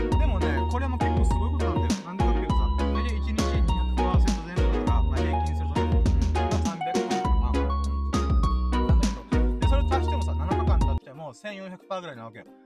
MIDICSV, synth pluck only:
0, 0, Header, 1, 2, 480
1, 0, Start_track
1, 0, Key_signature, -6, "minor"
1, 0, Tempo, 594059
1, 96, Time_signature, 4, 2, 24, 8
1, 8871, End_track
2, 0, Start_track
2, 0, Title_t, "Synth pluck"
2, 0, Program_c, 0, 84
2, 328, Note_on_c, 0, 63, 79
2, 334, Note_on_c, 0, 65, 70
2, 339, Note_on_c, 0, 66, 71
2, 345, Note_on_c, 0, 70, 88
2, 434, Note_off_c, 0, 63, 0
2, 437, Note_off_c, 0, 65, 0
2, 439, Note_off_c, 0, 66, 0
2, 443, Note_off_c, 0, 70, 0
2, 808, Note_on_c, 0, 63, 79
2, 814, Note_on_c, 0, 65, 71
2, 819, Note_on_c, 0, 66, 68
2, 825, Note_on_c, 0, 70, 84
2, 914, Note_off_c, 0, 63, 0
2, 917, Note_off_c, 0, 65, 0
2, 920, Note_off_c, 0, 66, 0
2, 922, Note_off_c, 0, 70, 0
2, 1289, Note_on_c, 0, 63, 77
2, 1295, Note_on_c, 0, 65, 66
2, 1299, Note_on_c, 0, 66, 70
2, 1304, Note_on_c, 0, 70, 84
2, 1394, Note_off_c, 0, 63, 0
2, 1397, Note_off_c, 0, 65, 0
2, 1399, Note_off_c, 0, 66, 0
2, 1402, Note_off_c, 0, 70, 0
2, 1769, Note_on_c, 0, 66, 75
2, 1784, Note_on_c, 0, 70, 85
2, 1824, Note_off_c, 0, 66, 0
2, 1831, Note_off_c, 0, 70, 0
2, 1897, Note_on_c, 0, 63, 68
2, 1902, Note_on_c, 0, 65, 63
2, 1906, Note_on_c, 0, 66, 61
2, 1913, Note_on_c, 0, 70, 72
2, 1990, Note_off_c, 0, 63, 0
2, 1993, Note_off_c, 0, 65, 0
2, 1995, Note_off_c, 0, 66, 0
2, 1999, Note_off_c, 0, 70, 0
2, 2249, Note_on_c, 0, 61, 77
2, 2255, Note_on_c, 0, 65, 72
2, 2260, Note_on_c, 0, 68, 71
2, 2265, Note_on_c, 0, 71, 87
2, 2354, Note_off_c, 0, 61, 0
2, 2357, Note_off_c, 0, 65, 0
2, 2360, Note_off_c, 0, 68, 0
2, 2362, Note_off_c, 0, 71, 0
2, 2729, Note_on_c, 0, 61, 78
2, 2734, Note_on_c, 0, 65, 72
2, 2739, Note_on_c, 0, 68, 71
2, 2744, Note_on_c, 0, 71, 83
2, 2834, Note_off_c, 0, 61, 0
2, 2837, Note_off_c, 0, 65, 0
2, 2839, Note_off_c, 0, 68, 0
2, 2842, Note_off_c, 0, 71, 0
2, 3207, Note_on_c, 0, 59, 78
2, 3213, Note_on_c, 0, 63, 74
2, 3218, Note_on_c, 0, 66, 71
2, 3224, Note_on_c, 0, 70, 85
2, 3314, Note_off_c, 0, 59, 0
2, 3316, Note_off_c, 0, 63, 0
2, 3319, Note_off_c, 0, 66, 0
2, 3322, Note_off_c, 0, 70, 0
2, 3687, Note_on_c, 0, 66, 89
2, 3703, Note_on_c, 0, 70, 99
2, 3743, Note_off_c, 0, 66, 0
2, 3750, Note_off_c, 0, 70, 0
2, 3814, Note_on_c, 0, 59, 70
2, 3820, Note_on_c, 0, 63, 63
2, 3825, Note_on_c, 0, 66, 61
2, 3829, Note_on_c, 0, 68, 78
2, 3909, Note_off_c, 0, 59, 0
2, 3912, Note_off_c, 0, 63, 0
2, 3915, Note_off_c, 0, 66, 0
2, 3917, Note_off_c, 0, 68, 0
2, 4169, Note_on_c, 0, 63, 80
2, 4175, Note_on_c, 0, 65, 73
2, 4180, Note_on_c, 0, 66, 75
2, 4185, Note_on_c, 0, 70, 89
2, 4275, Note_off_c, 0, 63, 0
2, 4277, Note_off_c, 0, 65, 0
2, 4280, Note_off_c, 0, 66, 0
2, 4282, Note_off_c, 0, 70, 0
2, 4648, Note_on_c, 0, 63, 79
2, 4654, Note_on_c, 0, 65, 69
2, 4659, Note_on_c, 0, 66, 73
2, 4664, Note_on_c, 0, 70, 89
2, 4754, Note_off_c, 0, 63, 0
2, 4757, Note_off_c, 0, 65, 0
2, 4759, Note_off_c, 0, 66, 0
2, 4762, Note_off_c, 0, 70, 0
2, 5128, Note_on_c, 0, 63, 76
2, 5133, Note_on_c, 0, 65, 73
2, 5138, Note_on_c, 0, 66, 68
2, 5144, Note_on_c, 0, 68, 86
2, 5234, Note_off_c, 0, 63, 0
2, 5236, Note_off_c, 0, 65, 0
2, 5239, Note_off_c, 0, 66, 0
2, 5242, Note_off_c, 0, 68, 0
2, 5607, Note_on_c, 0, 66, 77
2, 5622, Note_on_c, 0, 70, 86
2, 5662, Note_off_c, 0, 66, 0
2, 5670, Note_off_c, 0, 70, 0
2, 5736, Note_on_c, 0, 63, 70
2, 5741, Note_on_c, 0, 65, 65
2, 5746, Note_on_c, 0, 66, 60
2, 5751, Note_on_c, 0, 70, 75
2, 5830, Note_off_c, 0, 63, 0
2, 5833, Note_off_c, 0, 65, 0
2, 5835, Note_off_c, 0, 66, 0
2, 5838, Note_off_c, 0, 70, 0
2, 6089, Note_on_c, 0, 61, 79
2, 6093, Note_on_c, 0, 65, 74
2, 6099, Note_on_c, 0, 68, 74
2, 6104, Note_on_c, 0, 71, 88
2, 6194, Note_off_c, 0, 61, 0
2, 6196, Note_off_c, 0, 65, 0
2, 6199, Note_off_c, 0, 68, 0
2, 6202, Note_off_c, 0, 71, 0
2, 6567, Note_on_c, 0, 61, 81
2, 6573, Note_on_c, 0, 65, 72
2, 6578, Note_on_c, 0, 68, 72
2, 6583, Note_on_c, 0, 70, 85
2, 6674, Note_off_c, 0, 61, 0
2, 6676, Note_off_c, 0, 65, 0
2, 6679, Note_off_c, 0, 68, 0
2, 6682, Note_off_c, 0, 70, 0
2, 7048, Note_on_c, 0, 59, 75
2, 7052, Note_on_c, 0, 63, 71
2, 7058, Note_on_c, 0, 66, 72
2, 7063, Note_on_c, 0, 70, 81
2, 7154, Note_off_c, 0, 59, 0
2, 7156, Note_off_c, 0, 63, 0
2, 7159, Note_off_c, 0, 66, 0
2, 7161, Note_off_c, 0, 70, 0
2, 7527, Note_on_c, 0, 59, 96
2, 7532, Note_on_c, 0, 63, 87
2, 7537, Note_on_c, 0, 66, 84
2, 7543, Note_on_c, 0, 70, 100
2, 7634, Note_off_c, 0, 59, 0
2, 7636, Note_off_c, 0, 63, 0
2, 7638, Note_off_c, 0, 66, 0
2, 7641, Note_off_c, 0, 70, 0
2, 8007, Note_on_c, 0, 63, 79
2, 8013, Note_on_c, 0, 65, 71
2, 8017, Note_on_c, 0, 66, 72
2, 8023, Note_on_c, 0, 70, 90
2, 8113, Note_off_c, 0, 63, 0
2, 8117, Note_off_c, 0, 65, 0
2, 8118, Note_off_c, 0, 66, 0
2, 8121, Note_off_c, 0, 70, 0
2, 8489, Note_on_c, 0, 63, 78
2, 8494, Note_on_c, 0, 65, 73
2, 8499, Note_on_c, 0, 66, 72
2, 8504, Note_on_c, 0, 68, 89
2, 8594, Note_off_c, 0, 63, 0
2, 8597, Note_off_c, 0, 65, 0
2, 8600, Note_off_c, 0, 66, 0
2, 8602, Note_off_c, 0, 68, 0
2, 8871, End_track
0, 0, End_of_file